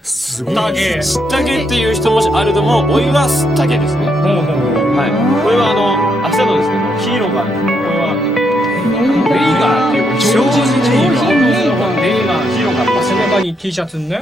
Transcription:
0.25 ambient pad D2 D3 E4 F#4, synth texture D4 F#4 C#5 E5
0.47 clean electric guitar C#5
1.15 clean electric guitar B4
2.05 clean electric guitar A4
2.72 clean electric guitar C#5
3.85 ambient pad A2 G3 D4 B4, synth texture A3 D4 G4 B4
4.07 clean electric guitar D5
4.76 clean electric guitar C#5
5.66 clean electric guitar B4
6.33 clean electric guitar A4
7.46 ambient pad B2 A3 C#5, synth texture D4 C#5
7.68 clean electric guitar C#5
8.36 clean electric guitar B4
9.26 clean electric guitar A4, synth texture A4
9.94 clean electric guitar C#5
11.07 ambient pad G2 B3 F#4 A4, synth texture G3 F#4 B4
11.30 clean electric guitar D5
11.98 clean electric guitar C#5
12.88 clean electric guitar B4

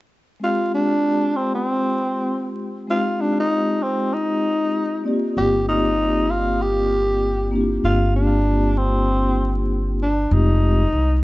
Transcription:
0.40 vibraphone G#3 C4 F4, tenor saxophone F4
0.44 vibraphone G4
0.75 tenor saxophone D4
1.36 tenor saxophone C4
1.55 tenor saxophone C4
2.87 vibraphone G#3 C4 D#4 F4, tenor saxophone F4
2.92 vibraphone G4
3.21 tenor saxophone D4
3.40 tenor saxophone D#4
3.82 tenor saxophone C4
4.13 tenor saxophone D#4
5.04 vibraphone A#3 C4 D#4 G4 D5
5.13 vibraphone F4
5.37 upright bass G1, tenor saxophone G4
5.69 tenor saxophone D#4
6.30 tenor saxophone F4
6.61 tenor saxophone G4
7.52 vibraphone A#3 C4 D4 E4 G4
7.61 vibraphone F4
7.84 upright bass G1, tenor saxophone F4
8.16 tenor saxophone D4
8.77 tenor saxophone C4
10.02 tenor saxophone D4
10.31 upright bass F1, vibraphone G#3 C4 D#4 F4 G4, tenor saxophone D#4
10.93 upright bass C2

